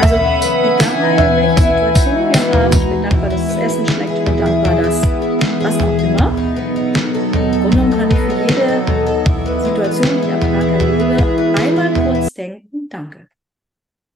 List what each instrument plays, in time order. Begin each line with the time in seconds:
Already playing: twelve-string acoustic guitar F#3 A3, ambient pad F#5, synth texture B5 D#6
0.02 twelve-string acoustic guitar C#3, ambient pad E3 C#4 B4, felt piano E5, kick, floor tom, tambourine
0.42 twelve-string acoustic guitar B3, synth texture G#5, tambourine
0.80 twelve-string acoustic guitar E3, snare, tambourine
1.18 twelve-string acoustic guitar B3, felt piano E5, floor tom
1.57 twelve-string acoustic guitar E3, ambient pad G#3 F#4, kick, floor tom, tambourine
1.95 twelve-string acoustic guitar D#4, kick, tambourine
2.34 twelve-string acoustic guitar B3, snare, tambourine
2.53 floor tom
2.72 twelve-string acoustic guitar D#4, kick, floor tom, tambourine
3.11 twelve-string acoustic guitar E3, ambient pad E3 B3 G#4 E5, kick, floor tom
3.30 twelve-string acoustic guitar E4
3.49 twelve-string acoustic guitar B3
3.68 twelve-string acoustic guitar E4
3.88 twelve-string acoustic guitar G#3, snare
4.07 twelve-string acoustic guitar G#4
4.26 twelve-string acoustic guitar E4, floor tom
4.46 twelve-string acoustic guitar G#4
4.65 twelve-string acoustic guitar E3, floor tom
4.84 twelve-string acoustic guitar E4
5.03 twelve-string acoustic guitar B3, kick
5.22 twelve-string acoustic guitar E4
5.41 twelve-string acoustic guitar G#3, snare
5.60 twelve-string acoustic guitar G#4
5.80 twelve-string acoustic guitar E4, floor tom
5.99 twelve-string acoustic guitar G#4
6.18 twelve-string acoustic guitar B2, ambient pad F#3 A4 D#5, kick, floor tom
6.37 twelve-string acoustic guitar D#4
6.56 twelve-string acoustic guitar B3
6.76 twelve-string acoustic guitar D#4
6.95 twelve-string acoustic guitar F#3, snare
7.14 twelve-string acoustic guitar A4
7.33 twelve-string acoustic guitar D#4, floor tom
7.53 twelve-string acoustic guitar A4
7.72 twelve-string acoustic guitar B2, kick, floor tom
7.91 twelve-string acoustic guitar D#4
8.11 twelve-string acoustic guitar B3, kick
8.30 twelve-string acoustic guitar D#4
8.49 twelve-string acoustic guitar F#3, snare
8.68 twelve-string acoustic guitar A4
8.87 twelve-string acoustic guitar D#4, floor tom
9.07 twelve-string acoustic guitar A4
9.26 twelve-string acoustic guitar E3, ambient pad E3 G#4 E5, kick, floor tom
9.46 twelve-string acoustic guitar B3
9.65 twelve-string acoustic guitar G#3
9.84 twelve-string acoustic guitar B3
10.03 twelve-string acoustic guitar G#3, snare
10.22 twelve-string acoustic guitar E4
10.41 twelve-string acoustic guitar B3, floor tom
10.61 twelve-string acoustic guitar E4
10.80 twelve-string acoustic guitar E3, floor tom
11.00 twelve-string acoustic guitar B3
11.18 twelve-string acoustic guitar G#3, kick
11.38 twelve-string acoustic guitar B3
11.57 twelve-string acoustic guitar G#3, snare
11.76 twelve-string acoustic guitar E4
11.95 twelve-string acoustic guitar B3, floor tom
12.15 twelve-string acoustic guitar E4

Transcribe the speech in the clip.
Also egal, welche Situation wir haben, ich bin dankbar, dass das Essen schmeckt, ich bin dankbar, dass was auch immer. Im Grunde genommen kann ich für jede Situation, die ich am Tag erlebe, einmal kurz denken, danke.